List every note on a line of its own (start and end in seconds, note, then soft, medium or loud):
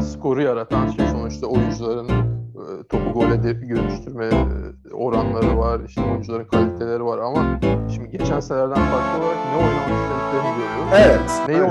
0.00 0.11 D2 medium
0.70 0.95 A1 medium
0.70 0.88 D3 medium
0.70 0.88 F3 medium
0.70 0.88 A3 medium
0.70 0.89 D4 medium
0.70 0.89 E4 medium
0.98 1.22 D2 medium
0.98 1.08 D3 medium
0.98 1.08 F3 medium
0.98 1.08 A3 medium
0.98 1.08 D4 medium
0.98 1.08 E4 medium
1.54 1.78 A1 medium
1.54 1.71 D3 medium
1.54 1.71 F3 medium
1.54 1.72 A3 medium
1.54 1.72 D4 medium
1.54 1.72 E4 medium
2.08 2.33 A#1 medium
2.08 2.18 D3 medium
2.08 2.18 G3 medium
2.08 2.18 D4 loud
2.08 2.19 F4 medium
2.92 3.16 F1 medium
2.92 3.10 D3 medium
2.92 3.10 G3 medium
2.92 3.10 D4 medium
2.92 3.10 F4 medium
3.20 3.44 A#1 medium
3.20 3.29 D3 medium
3.20 3.30 G3 medium
3.20 3.30 D4 medium
3.20 3.30 F4 medium
3.75 3.99 F1 medium
3.75 3.93 D3 medium
3.75 3.93 G3 medium
3.75 3.93 D4 medium
3.75 3.93 F4 medium
4.31 4.55 C2 medium
4.31 4.40 C3 medium
4.31 4.40 E3 medium
4.31 4.40 A#3 medium
4.31 4.40 C4 medium
4.31 4.41 E4 loud
5.13 5.37 G1 medium
5.13 5.30 C3 medium
5.13 5.31 E3 medium
5.13 5.31 A#3 medium
5.13 5.31 C4 medium
5.13 5.31 E4 medium
5.42 5.65 C2 medium
5.42 5.51 C3 medium
5.42 5.51 E3 medium
5.42 5.51 A#3 medium
5.42 5.51 C4 medium
5.42 5.51 E4 medium
5.97 6.21 G1 medium
5.97 6.14 C3 medium
5.97 6.14 E3 medium
5.97 6.14 A#3 medium
5.97 6.14 C4 medium
5.97 6.14 E4 medium
6.52 6.76 F2 medium
6.52 6.61 C3 medium
6.52 6.62 F3 medium
6.52 6.61 A3 medium
6.52 6.62 C4 loud
6.52 6.62 F4 medium
7.35 7.59 C2 medium
7.35 7.52 C3 medium
7.35 7.52 F3 medium
7.35 7.52 A3 medium
7.35 7.53 C4 medium
7.35 7.53 F4 medium
7.62 7.88 A1 medium
7.62 7.72 E3 medium
7.62 7.72 G3 medium
7.62 7.72 C#4 medium
7.62 7.72 E4 medium
8.19 8.44 E1 medium
8.19 8.36 E3 medium
8.19 8.37 G3 medium
8.19 8.37 C#4 medium
8.19 8.37 E4 medium
8.75 8.99 D2 medium
8.75 8.84 D3 medium
8.75 9.18 F3 medium
8.75 8.85 A3 medium
8.75 9.18 A3 medium
8.75 9.16 C#4 medium
8.75 8.85 D4 medium
8.75 8.85 F4 medium
9.20 9.84 F3 medium
9.20 9.84 A3 soft
9.20 9.58 D4 medium
9.59 9.82 A1 medium
9.59 9.76 D3 medium
9.59 9.76 A3 medium
9.59 9.76 D4 medium
9.59 9.76 F4 medium
9.59 9.89 F4 medium
9.87 10.10 A1 soft
9.87 10.04 E3 medium
9.87 10.95 E3 medium
9.87 10.04 A3 medium
9.87 10.95 A3 medium
9.87 10.04 C#4 medium
9.87 10.40 C#4 medium
9.87 10.04 E4 medium
10.44 10.50 E4 medium
10.58 10.83 G4 medium
10.71 10.96 A1 medium
10.87 10.98 F4 medium
10.97 11.21 B1 medium
10.97 11.06 B2 medium
10.97 11.07 D3 medium
10.97 11.07 G3 medium
10.97 11.47 G3 medium
10.97 11.07 B3 loud
10.97 11.47 B3 medium
10.97 11.25 E4 loud
10.97 11.07 G4 loud
11.28 11.47 E4 medium